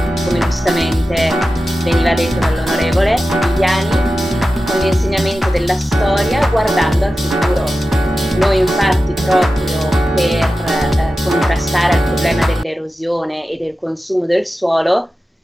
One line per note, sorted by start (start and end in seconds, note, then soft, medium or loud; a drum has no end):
0.00 0.25 E2 loud
0.00 0.64 E3 medium
0.00 0.64 G3 medium
0.00 0.64 B3 medium
0.00 0.64 D4 medium
0.00 0.65 F#4 loud
0.06 high conga medium
0.17 open hi-hat loud
0.17 tambourine medium
0.31 0.62 B1 medium
0.31 closed hi-hat soft
0.31 tambourine soft
0.31 high conga medium
0.42 kick loud
0.42 clap loud
0.42 closed hi-hat medium
0.42 tambourine soft
0.56 tambourine soft
0.66 1.27 E3 medium
0.66 1.27 G3 medium
0.66 1.27 B3 medium
0.66 1.28 D4 medium
0.66 1.28 F#4 medium
0.66 open hi-hat loud
0.66 tambourine loud
0.66 low conga medium
0.81 1.12 E2 medium
0.81 closed hi-hat medium
0.81 tambourine soft
0.92 kick loud
0.92 closed hi-hat medium
0.92 tambourine soft
1.17 1.27 E2 medium
1.17 open hi-hat loud
1.17 tambourine medium
1.17 low conga medium
1.30 1.89 E3 medium
1.30 1.89 G3 medium
1.30 1.89 B3 medium
1.30 1.90 D4 medium
1.30 1.90 F#4 medium
1.30 closed hi-hat medium
1.30 tambourine soft
1.30 high conga medium
1.42 kick loud
1.42 clap loud
1.42 closed hi-hat medium
1.42 tambourine soft
1.55 1.87 E2 medium
1.55 closed hi-hat soft
1.55 tambourine soft
1.67 open hi-hat loud
1.67 tambourine medium
1.81 closed hi-hat medium
1.81 tambourine soft
1.91 2.25 E2 loud
1.91 2.64 E3 medium
1.91 2.64 G3 medium
1.91 2.65 B3 medium
1.91 2.65 D4 medium
1.91 2.65 F#4 loud
1.91 kick loud
1.91 closed hi-hat medium
1.91 tambourine soft
2.06 high conga medium
2.17 open hi-hat loud
2.17 tambourine medium
2.31 2.62 B1 medium
2.31 closed hi-hat soft
2.31 tambourine soft
2.31 high conga medium
2.42 kick loud
2.42 clap loud
2.42 closed hi-hat medium
2.42 tambourine medium
2.56 tambourine soft
2.67 3.27 E3 medium
2.67 3.28 G3 medium
2.67 3.28 B3 medium
2.67 3.28 D4 medium
2.67 3.28 F#4 medium
2.67 open hi-hat loud
2.67 tambourine medium
2.67 low conga medium
2.81 3.13 E2 medium
2.81 closed hi-hat soft
2.81 tambourine soft
2.92 kick loud
2.92 closed hi-hat medium
2.92 tambourine soft
3.17 3.27 E2 medium
3.17 open hi-hat loud
3.17 tambourine medium
3.30 3.89 E3 medium
3.30 3.89 G3 medium
3.30 3.89 B3 medium
3.30 3.90 D4 medium
3.30 3.90 F#4 medium
3.30 closed hi-hat soft
3.30 tambourine soft
3.30 low conga medium
3.42 kick loud
3.42 clap loud
3.42 closed hi-hat medium
3.42 tambourine soft
3.56 3.88 E2 medium
3.56 closed hi-hat soft
3.56 tambourine soft
3.67 open hi-hat loud
3.67 tambourine medium
3.81 closed hi-hat soft
3.81 tambourine soft
3.91 4.25 E2 loud
3.91 4.64 E3 medium
3.91 4.64 G3 medium
3.91 4.64 B3 medium
3.91 4.65 D4 medium
3.91 4.65 F#4 loud
3.91 kick loud
3.91 closed hi-hat medium
3.91 tambourine soft
4.05 tambourine soft
4.05 high conga medium
4.18 open hi-hat loud
4.18 tambourine medium
4.31 4.62 B1 medium
4.31 closed hi-hat soft
4.31 tambourine soft
4.31 high conga medium
4.42 kick loud
4.42 clap loud
4.42 closed hi-hat medium
4.42 tambourine medium
4.56 tambourine soft
4.56 high conga medium
4.66 5.27 E3 medium
4.66 5.27 G3 medium
4.66 5.28 B3 medium
4.66 5.28 D4 medium
4.66 5.28 F#4 medium
4.66 muted fingered electric bass stroke soft
4.66 open hi-hat loud
4.66 tambourine medium
4.66 low conga medium
4.81 5.13 E2 medium
4.81 closed hi-hat soft
4.81 tambourine soft
4.92 kick loud
4.92 closed hi-hat medium
4.92 tambourine soft
5.17 5.27 E2 medium
5.17 open hi-hat loud
5.17 tambourine medium
5.17 low conga medium
5.31 closed hi-hat soft
5.31 tambourine soft
5.31 high conga medium
5.42 kick loud
5.42 clap loud
5.42 closed hi-hat medium
5.42 tambourine soft
5.56 5.87 D2 medium
5.56 closed hi-hat soft
5.56 tambourine soft
5.67 open hi-hat loud
5.67 tambourine medium
5.81 closed hi-hat soft
5.81 tambourine soft
5.91 6.25 D2 medium
5.91 6.64 E3 medium
5.91 6.64 A3 medium
5.91 6.65 C#4 medium
5.91 6.65 D4 medium
5.91 6.65 F#4 loud
5.91 kick loud
5.91 closed hi-hat medium
5.91 tambourine medium
6.06 high conga medium
6.17 open hi-hat loud
6.17 tambourine medium
6.31 6.63 A1 medium
6.31 closed hi-hat soft
6.31 tambourine soft
6.31 high conga medium
6.42 kick loud
6.42 clap loud
6.42 closed hi-hat medium
6.42 tambourine soft
6.57 tambourine soft
6.67 7.27 E3 medium
6.67 7.28 A3 medium
6.67 7.28 C#4 medium
6.67 7.28 D4 medium
6.67 7.28 F#4 medium
6.67 open hi-hat loud
6.67 tambourine medium
6.67 low conga medium
6.81 7.13 D2 medium
6.81 closed hi-hat soft
6.81 tambourine soft
6.92 kick loud
6.92 closed hi-hat medium
6.92 tambourine soft
7.17 7.27 D2 medium
7.17 open hi-hat loud
7.17 tambourine medium
7.30 7.89 E3 medium
7.30 7.89 A3 medium
7.30 7.90 C#4 medium
7.30 7.90 D4 medium
7.30 7.90 F#4 medium
7.30 closed hi-hat soft
7.30 tambourine soft
7.30 low conga medium
7.42 kick loud
7.42 clap loud
7.42 closed hi-hat medium
7.42 tambourine soft
7.56 7.87 D2 medium
7.56 closed hi-hat soft
7.56 tambourine soft
7.67 open hi-hat loud
7.67 tambourine medium
7.81 closed hi-hat soft
7.81 tambourine soft
7.92 8.25 D2 loud
7.92 8.64 E3 medium
7.92 8.64 A3 medium
7.92 8.65 C#4 medium
7.92 8.65 D4 medium
7.92 8.65 F#4 medium
7.92 kick loud
7.92 closed hi-hat medium
7.92 tambourine medium
8.06 high conga medium
8.17 open hi-hat loud
8.17 tambourine medium
8.31 8.63 A1 medium
8.31 closed hi-hat soft
8.31 tambourine soft
8.31 high conga medium
8.42 kick loud
8.42 clap loud
8.42 closed hi-hat medium
8.42 tambourine soft
8.56 tambourine soft
8.67 9.27 E3 medium
8.67 9.27 A3 medium
8.67 9.28 C#4 medium
8.67 9.28 D4 medium
8.67 9.28 F#4 medium
8.67 open hi-hat medium
8.67 tambourine medium
8.67 low conga medium
8.81 9.13 D2 medium
8.81 closed hi-hat soft
8.81 tambourine soft
8.92 kick loud
8.92 closed hi-hat medium
8.92 tambourine medium
9.17 9.28 D2 medium
9.17 open hi-hat loud
9.17 tambourine medium
9.17 low conga medium
9.30 9.89 E3 medium
9.30 9.89 A3 medium
9.30 9.90 C#4 medium
9.30 9.90 D4 medium
9.30 9.90 F#4 medium
9.30 closed hi-hat soft
9.30 tambourine soft
9.30 high conga medium
9.42 kick loud
9.42 clap loud
9.42 closed hi-hat medium
9.42 tambourine soft
9.56 9.88 D2 medium
9.56 closed hi-hat soft
9.56 tambourine soft
9.67 open hi-hat loud
9.67 tambourine medium
9.81 closed hi-hat medium
9.81 tambourine soft
9.92 10.25 D2 medium
9.92 10.64 E3 medium
9.92 10.65 A3 medium
9.92 10.65 C#4 medium
9.92 10.65 D4 medium
9.92 10.65 F#4 loud
9.92 kick loud
9.92 closed hi-hat medium
9.92 tambourine medium
10.07 high conga medium
10.18 open hi-hat loud
10.18 tambourine loud
10.31 10.63 A1 medium
10.31 closed hi-hat soft
10.31 tambourine soft
10.31 high conga medium
10.42 kick loud
10.42 clap loud
10.42 closed hi-hat medium
10.42 tambourine medium
10.57 tambourine soft
10.66 11.27 E3 medium
10.66 11.28 A3 medium
10.66 11.28 C#4 medium
10.66 11.28 D4 medium
10.66 11.28 F#4 medium
10.66 open hi-hat loud
10.66 tambourine medium
10.66 low conga medium
10.81 11.13 D2 medium
10.81 closed hi-hat soft
10.81 tambourine soft
10.92 kick loud
10.92 closed hi-hat medium
10.92 tambourine medium
11.17 11.27 D2 medium
11.17 open hi-hat loud
11.17 tambourine medium
11.30 11.89 E3 medium
11.30 11.89 A3 medium
11.30 11.89 C#4 medium
11.30 11.90 D4 medium
11.30 11.90 F#4 medium
11.30 closed hi-hat medium
11.30 tambourine soft
11.30 low conga medium
11.42 kick loud
11.42 clap loud
11.42 closed hi-hat medium
11.42 tambourine soft
11.56 11.88 D2 medium
11.56 closed hi-hat soft
11.56 tambourine soft
11.67 open hi-hat medium
11.67 tambourine medium
11.81 closed hi-hat medium
11.81 tambourine soft
11.91 12.25 D2 loud
11.91 12.63 E3 medium
11.91 12.63 A3 medium
11.91 12.63 C#4 medium
11.91 12.63 D4 medium
11.91 12.63 F#4 loud
11.91 kick loud
11.91 closed hi-hat medium
11.91 tambourine medium
12.06 tambourine soft
12.06 high conga medium
12.17 open hi-hat loud
12.17 tambourine medium
12.31 12.62 A1 medium
12.31 open hi-hat medium
12.31 tambourine soft
12.31 high conga medium
12.41 kick loud
12.41 clap loud
12.41 closed hi-hat medium
12.41 tambourine medium
12.55 tambourine soft